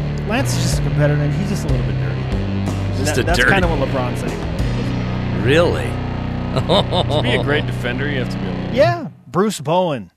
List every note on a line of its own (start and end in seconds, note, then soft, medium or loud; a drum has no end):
0.00 0.34 D1 medium
0.00 0.37 D2 loud
0.39 0.70 B0 loud
0.39 0.71 B1 loud
0.71 1.65 D1 loud
0.71 1.68 D2 loud
0.71 kick loud
0.71 crash medium
1.68 2.28 C1 loud
1.68 2.30 C2 loud
1.68 kick loud
1.68 crash medium
2.32 3.25 G1 loud
2.32 3.27 G2 loud
2.32 kick loud
2.66 snare loud
2.66 crash medium
3.29 3.60 D1 medium
3.29 3.61 D2 loud
3.29 kick loud
3.63 4.22 B0 medium
3.63 4.24 B1 loud
3.63 kick loud
3.63 crash medium
4.25 4.57 E1 loud
4.25 4.58 E2 loud
4.25 snare medium
4.43 floor tom medium
4.58 8.79 B0 medium
4.58 8.82 B1 loud
4.58 8.84 F#2 loud
4.58 kick loud
4.58 crash loud
4.63 8.86 B2 loud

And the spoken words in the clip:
"Lance is just a competitor, and he's just a little bit dirty." He's And just that- a that's dirty- kind of what LeBron said he was about. really. to be a great defender, you have to be a little. Yeah, Bruce Bowen.